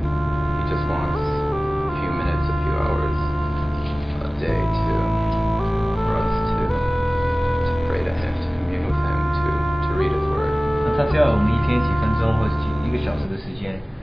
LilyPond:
<<
  \new Staff \with { instrumentName = "Cor anglais" } { \time 3/4 \key d \dorian \tempo 4 = 81 f'4. a'8 g'8 f'8~ | f'2~ f'8 r8 | e'4. g'8 a'4 | b'2 r4 |
f'4. g'8 a'4 | f'2~ f'8 r8 | }
  \new Staff \with { instrumentName = "Fingered electric bass" } { \clef bass \time 3/4 \key d \dorian d,2. | d,2. | a,,2. | e,,2. |
d,2. | d,2. | }
>>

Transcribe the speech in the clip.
He just wants a few minutes, a few hours a day to for us to to pray to Him, to commune with Him, to to read His Word. 那他只要我们一天几分钟或者几一个小时的时间，